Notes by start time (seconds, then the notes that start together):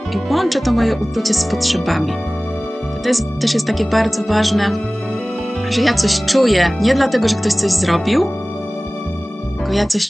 Already playing: B3 C4 D4 E4 F#4 D5 C6
0.05 F#2 A3 B3 F#4
0.25 G3 E4
0.42 E3 C4
0.62 C2 F#3 D4
0.79 D2 G3 A3 B3 D4 F#4 D5 D6
1.16 A3
1.35 E2 A3 B3 C#4 F#4
1.42 D4
1.53 B3
1.90 F#2
2.08 A3 B3 D4 F#4
2.26 E2 A3
2.63 muted fingered electric bass stroke
2.83 D2
3.00 muted fingered electric bass stroke
3.19 D2
3.36 D3
3.72 E2 G3 A3 D4 F#4 E5 E6
4.08 A3
4.28 F#2 A3 D4 F#4 G4
4.83 A2
5.02 G3 A3 D4 F#4
5.19 B3
5.39 A4, muted fingered electric bass stroke
5.55 G2 B3 G4
5.75 A3 F#4
5.92 D2 G3 E4
6.12 F#3 D4
6.50 D2
6.65 E2 E3 A3 D4 G5
7.22 G2 G3 A3 D4 F#4
7.77 F#2
7.95 A3 D4 F#4 G4
8.13 D5 D6
8.86 muted fingered electric bass stroke
9.06 E2
9.43 B1
9.58 C2 G3 B3 D4 E4 F#4 D5 C6